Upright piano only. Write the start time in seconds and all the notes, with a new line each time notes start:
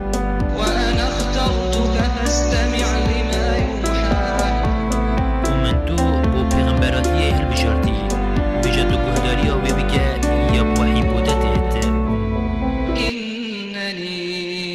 Already playing: G3 B3
0.13 B3
0.40 D4
0.66 F4
0.93 D4
1.19 B3
1.46 F#3
1.73 A3
1.99 B3
2.25 D4
2.52 B3
2.79 B3
3.05 A4
3.32 F#3
3.58 C4
3.84 E4
4.11 B3
4.38 B3
4.63 A3
4.90 B3
5.17 C4
5.44 E4
5.71 D4
5.98 C4
6.23 A3
6.51 C4
6.78 D4
7.04 F4
7.31 C4
7.57 C4
7.83 G3
8.11 B3
8.37 D4
8.64 F4
8.90 D4
9.16 B3
9.43 G3
9.70 B3
9.95 B3
10.23 D4
10.49 A3
10.75 A3
11.01 F#3
11.28 A4
11.55 F#3
11.82 A3
12.08 A3
12.35 B3
12.61 C4
12.88 E4